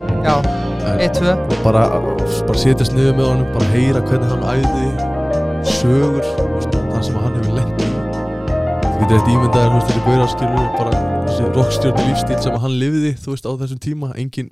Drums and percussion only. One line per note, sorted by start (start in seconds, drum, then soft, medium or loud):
0.09 floor tom loud
0.28 snare medium
0.44 kick loud
0.44 crash medium
0.80 closed hi-hat soft
1.15 closed hi-hat soft
1.50 snare loud
1.50 closed hi-hat medium
1.84 closed hi-hat soft
2.19 kick medium
2.19 closed hi-hat soft
2.54 kick loud
2.54 closed hi-hat medium
2.90 closed hi-hat soft
3.24 closed hi-hat soft
3.60 snare loud
3.60 closed hi-hat medium
3.93 closed hi-hat soft
4.29 closed hi-hat soft
4.63 kick loud
4.63 closed hi-hat medium
4.99 closed hi-hat soft
5.33 closed hi-hat soft
5.69 snare loud
5.69 closed hi-hat medium
6.03 closed hi-hat soft
6.38 kick medium
6.38 closed hi-hat soft
6.72 kick loud
6.72 closed hi-hat medium
7.08 closed hi-hat soft
7.43 closed hi-hat soft
7.79 snare loud
7.79 closed hi-hat medium
8.13 closed hi-hat soft
8.48 kick medium
8.48 closed hi-hat soft
8.83 kick loud
8.83 closed hi-hat medium
9.18 closed hi-hat soft
9.53 closed hi-hat soft
9.88 snare loud
9.88 closed hi-hat medium
10.23 closed hi-hat soft
10.57 kick medium
10.57 closed hi-hat soft
10.92 kick loud
10.92 closed hi-hat medium
11.27 closed hi-hat soft
11.62 closed hi-hat medium
11.98 snare loud
11.98 closed hi-hat medium
12.32 closed hi-hat soft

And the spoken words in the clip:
Já, en 1-2 bara, bara setjast niður með honum bara heyra hvernig hann æði sögur, veist, Mm. það sem hann hefur lent í. Þú getur rétt ímyndaðir þú veist, þessi gaurar skilur bara þessi rockstjörnu lífstíl sem hann lifiði þú veist, á þessum tíma, engin